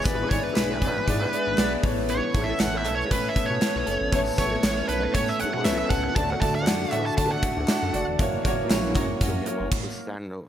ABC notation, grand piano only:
X:1
M:4/4
L:1/8
Q:"Swing 16ths" 1/4=118
K:A
V:1 name="Grand piano"
[B,EGd] [B,EGd] [B,EGc] [B,EGd] [B,EGd] [B,EGd] [B,EGd] [B,EAc]- | [B,EAc] [B,EAc] [B,EAc] [B,EAc] [B,EAc] [B,EAc] [B,EAc] [B,EAc] | [B,EAc] [B,EAc] [B,EAc] [B,EAc] [B,EAc] [B,EAc] [B,EAc] [B,EAc] | [A,DFd] [A,DFd] [A,DFd] [A,DFd] [A,DFd] [A,DFd] [A,DFd] [A,DFd] |
[^A,EFc] [A,EFc] [A,EFc] [A,EFc] [A,EFc] [A,EFc] z2 |]
V:2 name="Grand piano" clef=bass
G,,3 z4 A,,- | A,,2 z4 z A,,- | A,,2 z6 | D,3 z4 z |
z8 |]